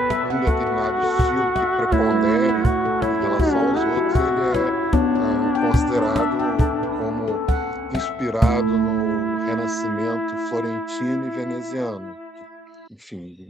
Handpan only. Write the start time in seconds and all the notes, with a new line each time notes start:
Already playing: B4
0.10 E5
0.30 F#5
0.47 A4
0.66 B4
0.84 F#5
1.03 A4
1.20 F#5
1.56 E5
1.92 A3 C#5
2.11 B4
2.49 F#5
2.85 A4
3.02 C#5
3.22 G4
3.39 F#4
3.60 A4
3.77 F#5
3.97 F#4
4.15 E5
4.54 C#5
4.93 B3 C#5
5.15 C#5
5.55 G5
5.97 B4
6.16 E5
6.39 G5
6.59 A4
6.83 B4
7.28 A4
7.48 F#5
7.94 E5
8.42 A3 A4
8.50 A4